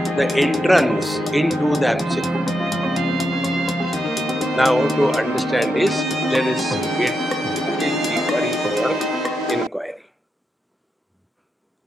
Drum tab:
HH |x-xxx-x-x-x-x-x-|x-x-x-x-x-x-x-x-|x-xxx-x-x-x-x-x-|x-x-x-x-x-x-x-x-|
SD |----------------|----------------|----------------|----r-------r---|
T2 |----------------|----------------|----------------|-------o-----o--|

HH |x-xxx-x-x-x-x-x-|
SD |----r-------r---|
T2 |-------o--------|